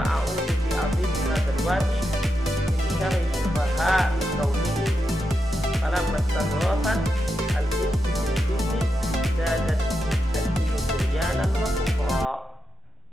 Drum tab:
RD |x---x---x---x---|x---x---x---x---|x---x---x---x---|x---x---x---x---|
HH |xxoxxxoxxxoxxxox|xxoxxxoxxxoxxxox|xxoxxxoxxxoxxxox|xxoxxxoxxxoxxxox|
CP |-x--x-------x---|----x-------x---|-x--x-------x---|----x-x-----x---|
T2 |---------o----o-|--o-------o----o|---------o----o-|--o-------o----o|
BD |o---o---o---o---|o---o---o---o---|o---o---o---o---|o---o---o---o---|

RD |x---x---x---x---|x---x---x---x---|x---x---x---x---|
HH |xxoxxxoxxxoxxxox|xxoxxxoxxxoxxxox|xxoxxxoxxxoxxxox|
CP |-x--x-------x---|----x-------x---|-x--x-------x---|
T2 |---------o----o-|--o-------o----o|---------o----o-|
BD |o---o---o---o---|o---o---o---o---|o---o---o---o---|